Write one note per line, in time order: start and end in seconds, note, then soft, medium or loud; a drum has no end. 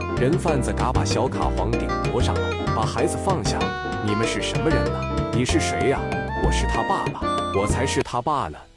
0.00 0.13 F2 medium
0.00 0.19 F4 medium
0.00 high conga soft
0.00 claves medium
0.09 0.36 G3 medium
0.09 0.36 A3 medium
0.09 0.36 C4 medium
0.09 0.37 F4 medium
0.17 0.90 C2 medium
0.17 0.33 D4 medium
0.17 cowbell medium
0.17 high conga medium
0.33 cowbell medium
0.33 high conga medium
0.47 0.81 G3 medium
0.47 0.81 A#3 medium
0.47 0.81 D4 medium
0.47 0.81 E4 medium
0.47 cowbell loud
0.47 high conga soft
0.47 claves medium
0.64 high conga soft
0.80 cowbell medium
0.80 high conga medium
0.94 1.39 G2 loud
0.94 1.22 G3 medium
0.94 1.22 A#3 medium
0.94 1.22 D4 medium
0.94 1.23 E4 medium
0.94 cowbell medium
0.94 high conga loud
1.11 cowbell loud
1.11 high conga soft
1.11 low conga medium
1.11 claves medium
1.26 high conga soft
1.26 low conga medium
1.34 1.61 G3 medium
1.34 1.62 A#3 medium
1.34 1.62 D4 medium
1.34 1.62 E4 loud
1.42 2.15 A#1 medium
1.42 cowbell medium
1.42 high conga soft
1.57 cowbell medium
1.73 2.06 G#3 medium
1.73 2.06 C4 medium
1.73 2.06 D4 medium
1.73 2.06 F4 loud
1.73 cowbell loud
1.73 high conga soft
1.73 claves medium
1.89 2.06 G4 loud
1.89 high conga soft
2.05 2.38 G#4 medium
2.05 cowbell medium
2.05 high conga medium
2.05 claves medium
2.20 2.64 F2 medium
2.20 2.47 G#3 medium
2.20 2.48 C4 medium
2.20 2.48 D4 medium
2.20 2.48 F4 medium
2.20 cowbell medium
2.20 high conga soft
2.36 2.54 A#4 loud
2.36 cowbell loud
2.36 high conga soft
2.51 2.66 G#4 loud
2.51 high conga soft
2.51 claves medium
2.59 2.87 G#3 medium
2.59 2.87 C4 medium
2.59 2.87 D4 medium
2.59 2.87 F4 medium
2.67 3.40 F2 loud
2.67 2.77 G4 medium
2.67 cowbell medium
2.67 high conga medium
2.82 cowbell medium
2.82 high conga medium
2.98 3.31 A3 medium
2.98 3.31 C4 medium
2.98 3.31 D#4 medium
2.98 3.31 G4 medium
2.98 cowbell loud
2.98 high conga soft
2.98 claves medium
3.14 high conga soft
3.30 cowbell medium
3.30 high conga medium
3.45 3.89 D2 medium
3.45 3.61 A3 medium
3.45 3.61 C4 medium
3.45 3.61 D#4 medium
3.45 3.61 G4 loud
3.45 cowbell medium
3.45 high conga loud
3.61 4.05 F#4 loud
3.61 cowbell loud
3.61 high conga soft
3.61 low conga medium
3.61 claves medium
3.77 high conga soft
3.84 4.12 A#3 medium
3.84 4.12 C4 medium
3.84 4.12 F4 medium
3.84 4.12 F#4 medium
3.92 4.65 G1 medium
3.92 cowbell medium
3.92 high conga soft
4.08 4.25 F4 loud
4.08 cowbell medium
4.23 4.57 A#3 medium
4.23 4.57 D4 medium
4.23 4.38 E4 medium
4.23 4.57 F4 medium
4.23 4.57 A4 medium
4.23 cowbell loud
4.23 high conga soft
4.23 claves medium
4.39 4.56 G3 medium
4.39 high conga soft
4.55 4.70 A#3 medium
4.55 cowbell medium
4.55 high conga medium
4.55 claves medium
4.70 5.14 C2 medium
4.70 4.86 A#3 medium
4.70 4.87 D4 medium
4.70 4.88 D4 loud
4.70 4.87 F4 medium
4.70 4.87 A4 medium
4.70 cowbell medium
4.70 high conga soft
4.86 5.42 E4 loud
4.86 cowbell loud
4.86 high conga soft
5.02 high conga soft
5.02 claves medium
5.10 5.37 A#3 medium
5.10 5.38 D4 medium
5.10 5.38 E4 medium
5.10 5.38 A4 medium
5.17 5.45 F2 medium
5.17 cowbell medium
5.17 high conga medium
5.33 cowbell medium
5.33 high conga medium
5.49 5.93 F2 medium
5.49 5.98 F3 medium
5.49 5.82 A3 medium
5.49 5.82 C4 medium
5.49 5.82 D#4 medium
5.49 5.83 G4 medium
5.49 5.99 F5 medium
5.49 high bongo medium
5.49 high conga soft
5.49 claves medium
5.65 high bongo soft
5.65 high conga soft
5.81 high bongo medium
5.81 high conga medium
5.96 6.40 C2 medium
5.96 6.30 G3 medium
5.96 6.24 A3 medium
5.96 6.24 C4 medium
5.96 6.24 D#4 medium
5.96 6.24 A4 medium
5.96 6.30 G5 medium
5.96 high bongo soft
5.96 high conga soft
6.12 high bongo medium
6.12 high conga soft
6.12 low conga medium
6.12 claves medium
6.28 6.61 A3 medium
6.28 6.62 A5 medium
6.28 high bongo soft
6.28 high conga soft
6.35 6.63 A3 medium
6.35 6.63 C4 medium
6.35 6.63 D#4 medium
6.35 6.63 F4 medium
6.43 6.71 A#1 medium
6.43 high bongo soft
6.43 low bongo medium
6.43 high conga medium
6.60 7.07 A#3 medium
6.60 7.07 A#5 loud
6.74 7.07 G#3 medium
6.74 7.08 C4 medium
6.74 7.08 D4 medium
6.74 7.08 F4 medium
6.74 high bongo medium
6.74 high conga soft
6.74 claves medium
6.90 high bongo soft
6.90 high conga soft
7.06 high bongo medium
7.06 high conga medium
7.06 claves medium
7.21 7.66 F2 medium
7.21 7.49 G#3 medium
7.21 7.49 C4 medium
7.21 7.49 D4 medium
7.21 7.55 D4 medium
7.21 7.50 F4 medium
7.21 7.57 D6 loud
7.21 high bongo soft
7.21 high conga soft
7.38 high bongo medium
7.38 high conga soft
7.54 7.69 C4 medium
7.54 7.70 C6 medium
7.54 high bongo soft
7.54 high conga soft
7.54 claves medium
7.60 7.88 G#3 medium
7.60 7.88 C4 medium
7.60 7.89 D4 medium
7.60 7.89 G#4 medium
7.69 7.97 F2 medium
7.69 8.02 A#3 medium
7.69 8.02 A#5 loud
7.69 high bongo soft
7.69 low bongo medium
7.69 high conga medium
7.85 high conga soft